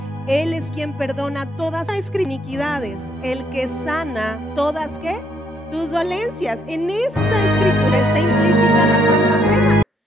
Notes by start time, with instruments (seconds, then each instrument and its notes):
Already playing: harp G#2 D#3 B3 D#4 B4, grand piano G#2 B3 D#4 B4, cello section G#2, viola section B3, violin section B4 G#5
0.27 harp G#2
0.64 harp D#4
1.01 harp B4
1.38 harp B3
1.76 harp D#4
2.14 harp D#3
2.51 cello section E2, grand piano E2, harp E3, viola section B3, violin section B4 G5
2.90 harp G4
3.27 harp B4
3.64 grand piano B3 G4 B4, harp B3
4.03 harp G4
4.41 harp E4
4.79 grand piano D#2, cello section D#2, harp D#3, viola section D#4, violin section C#5
5.19 harp G4
5.59 harp C#5
5.97 grand piano D#4 G4 C#5, harp D#4
6.38 harp G4
6.77 harp A#3
7.14 double bass section G#1, grand piano G#1 G#2, timpani G#2, harp G#2, cello section D#3, oboe D#4, violin section D#4 D#5, flute section G#4
7.35 harp D#3
7.54 harp G#3, viola section G#3 D#4, grand piano B3 D#4 D#5
7.73 harp D#4
7.90 cello section B3, grand piano B3 D#4 D#5, oboe B4, violin section B4 B5, harp D#5, flute section D#5
8.11 harp G#4
8.29 grand piano G#1 G#2, double bass section G#1, cello section A#3, oboe A#4, french horn section A#4, violin section A#4 A#5, flute section C#5, harp D#5
8.49 harp D#6
8.67 grand piano B2 D#4 D#5, viola section G#3 D#4, french horn section G#4, harp D#5
9.06 grand piano B2 D#4 D#5, french horn section F#4, harp D#5
9.25 harp D#4
9.42 double bass section G#1, grand piano G#1 G#2, harp G#2, cello section G#3, french horn section F4, oboe G#4, violin section G#4 G#5, flute section B4
9.64 harp D#3